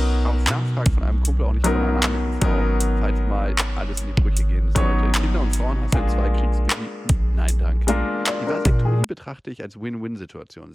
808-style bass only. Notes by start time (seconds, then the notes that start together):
Already playing: B1
0.47 B2
0.86 B1
2.42 G#1
3.78 F#1
3.98 G#1
4.17 G#1
4.76 G#1
5.93 A#1
7.09 A#1
8.65 A#2